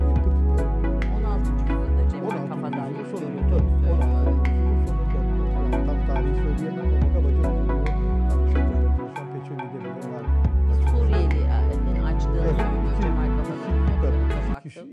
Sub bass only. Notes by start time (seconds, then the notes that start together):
Already playing: C#2
0.58 G#1
1.87 C#2
3.41 C#2
4.87 G#1
6.84 C#2
7.44 G#1
8.12 B1
8.30 C#2
8.73 C#2
10.27 C#2
11.73 G#1
13.70 C#2
14.30 G#1